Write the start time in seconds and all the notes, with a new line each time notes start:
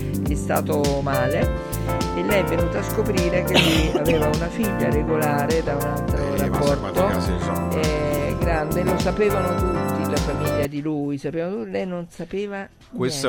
Already playing: D3 F3 G3 C4 D5
0.13 G2, cabasa
0.26 kick, cabasa
0.56 cabasa
0.72 cabasa
0.84 kick, snare, cabasa
1.01 G1
1.13 D5, cabasa
1.31 cabasa
1.41 D2 D3 F3 C4 D4 E4 F4 A4 C5, kick, cabasa
1.72 A1, cabasa
1.87 C4 D4 E4 F4 A4, cabasa
2.00 F2 A4, kick, snare, cabasa
2.29 D2 C4 D4 E4 F4 A4 A#4, cabasa
2.47 A1, cabasa
2.58 C5, kick, cabasa
2.75 C4 D4 E4 F4 G4
2.89 cabasa
3.05 cabasa
3.16 C4 D4 E4 F4 C5 D5, kick, snare, cabasa
3.34 D2
3.45 A#4, cabasa
3.64 cabasa
3.75 A#1 A#3 C4 D4 F4 A5, kick, cabasa
4.05 F1, cabasa
4.20 A#3 C4 D4 F4 A5, cabasa
4.34 D2, kick, snare, cabasa
4.62 A#1 A#3 C4 D4 F4 A5, cabasa
4.79 A#2, cabasa
4.92 kick, cabasa
5.07 A#3 C4 D4 F4 G4
5.21 A#3 C4 D4 F4 A4, cabasa
5.38 cabasa
5.50 kick, snare, cabasa
5.66 A#1 A#3 C4 D4 F4 A#4
5.79 A#3 C4 D4 F4 C5, cabasa
5.97 cabasa
6.08 F1 G3 C4 E4 F4 A4 E5, kick, cabasa
6.38 C2, cabasa
6.53 G3 C4 E4 F4 A4, high conga, cabasa
6.67 A1, kick, snare, cabasa
6.95 F1 G3 C4 E4 F4 A4, cabasa
7.12 F2, cabasa
7.25 kick, cabasa
7.41 G3 C4 E4 F4 G4, high conga
7.55 cabasa
7.72 cabasa
7.83 G3 C4 E4 F4 C5, kick, snare, cabasa
8.00 F1
8.11 high conga, cabasa
8.30 cabasa
8.41 G1 D3 F3 G3 C4 D4 F4 A4, kick, cabasa
8.71 D2, cabasa
8.87 G3 C4 D4 F4 A4, high conga, cabasa
9.00 C2, kick, snare, cabasa
9.28 G1 G3 C4 D4 F4 A4, cabasa
9.45 G2, cabasa
9.58 kick, cabasa
9.74 G3 C4 D4 F4 G4, high conga
9.88 cabasa
10.05 cabasa
10.15 G3 C4 D4 F4 A#4, kick, snare, cabasa
10.33 G1
10.45 D5, high conga, cabasa